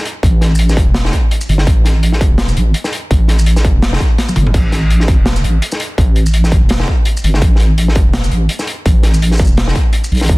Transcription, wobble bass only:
0.23 0.86 A1 loud
0.87 1.12 E1 loud
1.49 1.66 G1 medium
1.67 2.30 A1 loud
2.32 2.56 E1 loud
2.57 2.74 A1 loud
3.11 3.74 A1 loud
3.75 4.00 E1 loud
4.37 4.54 G1 medium
4.54 5.17 A1 loud
5.19 5.43 E1 loud
5.44 5.61 A1 loud
5.98 6.61 A1 loud
6.62 6.87 E1 loud
7.24 7.41 G1 medium
7.42 8.05 A1 loud
8.06 8.31 E1 loud
8.32 8.49 A1 medium
8.86 9.48 A1 loud
9.50 9.75 E1 loud
10.12 10.28 A#1 medium
10.30 10.38 A1 loud

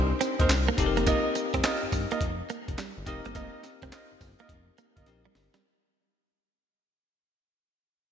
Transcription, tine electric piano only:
0.00 0.74 D4 medium
0.00 0.74 D#4 medium
0.00 0.75 G4 medium
0.00 0.75 C5 loud
0.77 3.02 C4 medium
0.77 3.03 D#4 medium
0.77 3.03 G4 medium
0.77 0.87 A4 medium
0.86 3.07 A#4 medium
3.06 5.02 C4 medium
3.06 5.03 D#4 medium
3.06 5.03 G4 medium
3.06 5.03 A#4 medium
5.07 5.64 C4 medium
5.07 5.64 D#4 medium
5.07 5.64 G4 medium
5.07 5.64 A#4 medium

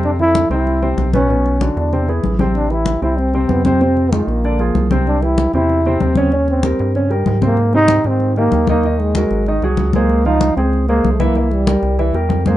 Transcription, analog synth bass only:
0.00 0.45 F2 loud
0.50 0.94 C2 medium
0.97 1.70 B1 loud
1.76 2.20 E2 medium
2.24 2.97 A1 loud
3.02 3.46 C2 medium
3.49 4.22 F2 loud
4.27 4.71 A#1 medium
4.75 5.48 C2 loud
5.54 5.97 E2 medium
6.01 6.74 D#2 medium
6.80 7.24 G2 loud
7.27 8.00 G#2 loud
8.05 8.49 G#2 medium
8.52 9.25 D#2 loud
9.31 9.60 G#1 medium
9.62 9.77 C2 medium
9.78 10.51 C#2 loud
10.57 11.01 C#2 medium
11.04 11.77 C2 medium
11.83 12.12 C2 loud
12.14 12.28 E2 medium
12.29 12.57 F2 loud

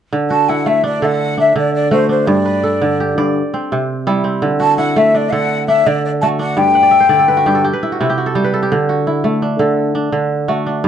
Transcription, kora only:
0.13 1.01 D3 medium
0.30 1.77 F#4 medium
0.49 2.06 E4 medium
0.66 1.91 A3 medium
0.84 1.37 D4 medium
1.02 1.54 D3 medium
1.02 2.34 A4 medium
1.38 2.09 D4 medium
1.56 2.33 D3 medium
1.91 3.91 A3 medium
1.91 3.06 F#4 medium
2.09 3.77 D4 medium
2.27 3.17 G2 medium
2.46 3.60 B4 medium
2.63 3.95 A4 medium
2.82 3.40 D3 medium
3.00 4.41 G4 medium
3.18 3.40 G2 medium
3.18 4.29 D5 medium
3.54 4.24 C4 medium
3.72 4.48 C3 medium
4.07 4.48 G3 medium
4.07 4.78 E4 medium
4.24 6.04 C4 medium
4.42 5.31 D3 medium
4.60 6.06 F#4 medium
4.78 6.35 E4 medium
4.96 6.22 A3 medium
5.14 5.68 D4 medium
5.32 5.85 D3 medium
5.32 6.64 A4 medium
5.68 6.39 D4 medium
5.86 6.62 D3 medium
6.23 8.22 A3 medium
6.23 7.36 F#4 medium
6.39 8.07 D4 medium
6.57 7.45 G2 medium
6.75 7.52 F#5 medium
6.83 7.09 D5 medium
6.91 7.94 E5 medium
7.00 7.34 C5 medium
7.09 7.68 D3 medium
7.09 8.20 D5 medium
7.19 7.54 A4 medium
7.28 7.73 B4 medium
7.37 7.70 F#4 medium
7.46 7.68 G2 medium
7.46 7.64 G4 medium
7.55 8.26 A4 medium
7.64 7.98 G4 medium
7.73 8.07 B4 medium
7.83 8.01 E4 medium
7.92 8.16 F#4 medium
8.01 8.75 C3 medium
8.01 9.07 E4 medium
8.10 8.35 G4 medium
8.18 8.41 F#4 medium
8.26 8.53 A4 medium
8.35 8.75 G3 medium
8.35 8.62 G4 medium
8.44 9.67 B4 medium
8.54 9.59 A4 medium
8.63 8.95 G4 medium
8.72 9.58 D3 medium
8.89 10.35 F#4 medium
9.07 10.64 E4 medium
9.24 10.48 A3 medium
9.42 9.94 D4 medium
9.59 10.11 D3 medium
9.59 10.88 A4 medium
9.95 10.66 D4 medium
10.12 10.88 D3 medium
10.48 10.88 A3 medium
10.48 10.88 F#4 medium
10.66 10.88 D4 medium
10.84 10.88 G2 medium

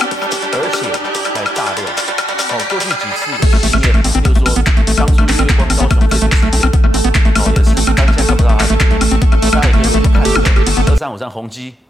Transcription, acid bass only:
0.01 0.05 B3 medium
0.11 0.14 G3 loud
0.22 0.26 G3 loud
0.32 0.42 G4 medium
0.42 0.47 G3 medium
0.53 0.55 G3 loud
0.63 0.67 G3 loud
0.73 0.83 G4 medium
0.84 0.88 G3 medium
0.94 0.97 G3 loud
1.04 1.09 G3 loud
1.15 1.25 G4 medium
1.25 1.29 G3 medium
1.35 1.38 G3 loud
1.46 1.50 G3 loud
1.56 1.66 G4 medium
1.67 1.71 G3 medium
1.77 1.79 G3 loud
1.87 1.91 G3 loud
1.98 2.00 G3 loud
2.08 2.12 G3 loud
2.18 2.21 G3 loud
2.29 2.33 G3 loud
2.39 2.41 G3 loud
2.49 2.54 G3 loud
2.60 2.62 G3 loud
2.70 2.74 G3 loud
2.80 2.83 G3 loud
2.91 2.95 G3 loud
3.01 3.04 G3 loud
3.11 3.16 G3 loud
3.22 3.24 G3 loud
3.32 3.36 G3 loud
3.42 3.45 A3 loud
3.53 3.57 A3 loud
3.63 3.67 A3 medium
3.73 3.78 A3 medium
3.94 4.01 A3 medium
4.04 4.07 C4 medium
4.15 4.19 C4 medium
4.25 4.28 B3 medium
4.35 4.38 A3 loud
4.46 4.48 C4 medium
4.56 4.60 B3 medium
4.67 4.69 A3 loud
4.77 4.81 A3 loud
4.87 4.91 A3 medium
4.98 5.02 A3 medium
5.18 5.25 A3 medium
5.29 5.31 C4 medium
5.39 5.43 C4 medium
5.49 5.52 B3 medium
5.60 5.62 A3 loud
5.70 5.73 C4 medium
5.80 5.85 B3 medium
5.91 5.93 A3 loud
6.01 6.05 A3 loud
6.11 6.16 A3 medium
6.22 6.26 A3 medium
6.42 6.49 A3 medium
6.53 6.55 C4 medium
6.63 6.67 C4 medium
6.73 6.76 B3 medium
6.84 6.86 A3 loud
6.94 6.97 C4 medium
7.04 7.09 B3 medium
7.15 7.17 A3 loud
7.25 7.29 A3 loud
7.36 7.40 A3 medium
7.46 7.50 A3 medium
7.67 7.73 A3 medium
7.77 7.79 C4 medium
7.87 7.92 C4 medium
7.98 8.00 B3 medium
8.08 8.10 A3 loud
8.18 8.21 C4 medium
8.29 8.33 B3 medium
8.39 8.41 A3 loud
8.49 8.54 A3 loud
8.60 8.64 A3 medium
8.70 8.74 A3 medium
8.91 8.97 A3 medium
9.01 9.04 C4 medium
9.11 9.16 C4 medium
9.22 9.24 B3 medium
9.32 9.35 A3 loud
9.42 9.49 A3 medium
9.53 9.59 A3 loud
9.63 9.67 B3 loud
9.73 9.85 A3 loud
9.84 9.88 B3 loud
9.94 9.98 A3 medium
10.04 10.07 G3 loud
10.15 10.19 G3 loud
10.25 10.37 G4 medium
10.35 10.40 G3 medium
10.56 10.63 G4 medium
10.66 10.69 B3 medium
10.77 10.81 B3 medium
10.87 10.90 A3 medium

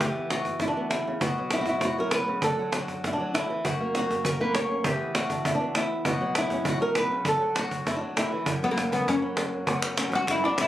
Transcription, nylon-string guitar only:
0.00 1.22 E3 medium
0.00 0.31 G4 medium
0.16 0.76 B3 medium
0.31 0.92 F#4 medium
0.62 0.67 E4 medium
0.68 0.90 D4 medium
0.77 1.20 B3 medium
0.90 1.07 D3 medium
0.90 1.21 E4 medium
1.07 1.22 C#3 medium
1.22 2.13 B2 medium
1.22 1.59 F#4 medium
1.38 1.98 F#3 medium
1.53 1.67 E4 medium
1.61 1.84 F#4 medium
1.69 2.14 E4 medium
1.85 1.99 F#4 medium
1.98 2.59 F#3 medium
1.98 2.13 A#4 medium
2.13 2.27 B2 medium
2.13 2.43 B4 medium
2.28 2.43 C#3 medium
2.43 3.34 D3 medium
2.43 2.74 A4 loud
2.59 3.19 F#3 medium
2.75 3.35 F#4 medium
3.07 3.13 E4 medium
3.13 3.34 D4 medium
3.20 3.50 F#3 medium
3.34 3.50 D3 medium
3.34 3.64 E4 loud
3.50 3.65 E3 medium
3.65 4.86 F#2 medium
3.65 3.95 F#4 medium
3.80 4.39 A#3 medium
3.97 4.26 F#4 medium
4.10 4.25 G4 medium
4.26 4.40 A#4 loud
4.40 4.84 A#3 medium
4.40 4.55 B4 medium
4.55 4.85 C#5 loud
4.71 4.84 C#4 soft
4.85 6.06 E3 medium
4.85 5.15 G4 medium
5.00 5.59 B3 medium
5.16 5.76 F#4 medium
5.31 5.46 D4 soft
5.47 5.54 E4 loud
5.55 5.77 D4 medium
5.60 6.04 B3 medium
5.77 6.07 E4 medium
6.06 6.95 B2 medium
6.06 6.68 F#4 medium
6.21 6.80 F#3 medium
6.38 6.98 E4 medium
6.52 7.26 C#4 soft
6.69 6.81 F#4 loud
6.80 7.41 F#3 medium
6.80 6.97 A#4 medium
6.97 7.11 B2 medium
6.97 7.27 B4 loud
7.12 7.26 C#3 medium
7.26 8.15 D3 medium
7.26 7.58 A4 loud
7.41 8.01 F#3 medium
7.59 8.19 F#4 loud
7.87 7.96 E4 medium
7.96 8.18 D4 medium
8.01 8.32 F#3 medium
8.17 8.32 D3 medium
8.17 8.48 E4 medium
8.32 8.47 E3 medium
8.32 9.70 F#4 medium
8.46 9.67 F#2 medium
8.63 9.21 F#3 medium
8.78 9.06 A#3 soft
8.93 9.52 C#4 soft
9.08 9.36 A#3 soft
9.22 9.66 F#3 medium
9.37 9.66 A#3 soft
9.53 9.69 C#4 soft
9.68 10.68 F#2 medium
9.68 10.12 F#3 medium
9.68 9.83 B3 medium
9.68 9.98 C#4 medium
9.68 10.28 F#4 medium
9.83 10.43 B3 medium
9.99 10.68 C#4 medium
10.13 10.68 F#3 medium
10.29 10.68 F#4 medium
10.44 10.68 B3 medium
10.58 10.68 C#3 medium

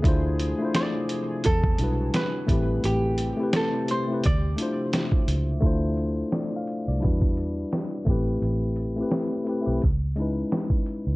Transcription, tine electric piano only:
0.02 0.40 A3 medium
0.02 0.41 D4 medium
0.02 0.42 E4 medium
0.07 0.42 F4 medium
0.07 0.43 C5 medium
0.59 1.42 A3 medium
0.59 1.43 D4 medium
0.59 1.43 E4 medium
0.63 1.44 F4 medium
0.63 1.45 C5 medium
1.78 2.48 G3 medium
1.78 2.49 D4 medium
1.78 2.49 E4 medium
1.82 2.50 F#4 medium
1.82 2.51 B4 medium
2.47 3.17 A3 medium
2.47 3.18 C4 medium
2.47 3.19 E4 medium
2.52 3.20 G4 medium
2.52 3.21 B4 medium
3.37 3.84 A3 medium
3.37 3.85 C4 medium
3.37 3.86 E4 medium
3.41 3.86 G4 medium
3.41 3.87 B4 medium
4.08 4.23 A3 medium
4.08 4.23 C4 medium
4.08 4.24 E4 medium
4.12 4.25 G4 medium
4.12 4.25 B4 medium
4.57 5.31 A3 medium
4.57 5.32 D4 medium
4.57 5.32 E4 medium
4.61 5.33 F4 medium
4.61 5.34 C5 medium
5.60 5.98 A3 loud
5.60 5.99 D4 medium
5.60 6.00 E4 medium
5.65 6.00 F4 medium
5.65 6.01 C5 loud
6.34 6.53 D5 medium
6.56 6.88 F5 medium
6.88 7.21 D5 medium
6.98 7.08 F#3 medium
6.98 7.87 D4 medium
6.98 7.88 E4 medium
7.03 7.90 G3 medium
7.03 7.89 F#4 medium
7.03 7.89 B4 medium
8.05 8.76 A3 medium
8.05 8.76 C4 medium
8.05 8.77 E4 medium
8.10 8.78 G4 medium
8.10 8.79 B4 loud
8.96 9.33 A3 medium
8.96 9.34 C4 medium
8.96 9.34 E4 medium
9.01 9.35 G4 medium
9.01 9.36 B4 medium
9.45 9.60 A3 medium
9.45 9.60 C4 medium
9.45 9.61 E4 medium
9.49 9.62 G4 medium
9.49 9.63 B4 medium
9.62 9.79 A3 medium
9.62 9.79 C4 medium
9.62 9.80 E4 medium
9.66 9.81 G4 medium
9.66 9.82 B4 medium
10.16 10.90 G#3 medium
10.16 10.90 C#4 medium
10.16 10.91 D#4 medium
10.20 10.92 E4 medium
10.20 10.92 B4 medium

